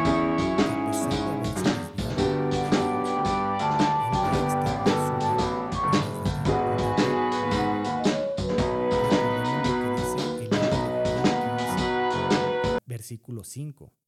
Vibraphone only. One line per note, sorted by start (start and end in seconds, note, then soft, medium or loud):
0.06 1.08 E5 medium
2.54 3.08 F#5 medium
3.08 3.62 G5 medium
3.61 4.15 A5 medium
4.14 5.23 G5 medium
5.22 5.39 A5 medium
5.42 5.75 B5 loud
5.75 5.94 C#6 loud
5.96 6.35 B5 medium
6.49 6.82 F#5 medium
6.83 6.86 G#5 medium
6.93 7.56 G#5 medium
7.54 7.98 F#5 medium
7.99 8.08 D#5 medium
8.06 8.21 C#5 medium
8.41 10.49 B4 medium
10.53 11.17 D#5 medium
11.17 11.56 F#5 loud
11.60 11.79 G#5 medium
11.81 12.34 F#5 medium
12.33 12.79 B4 medium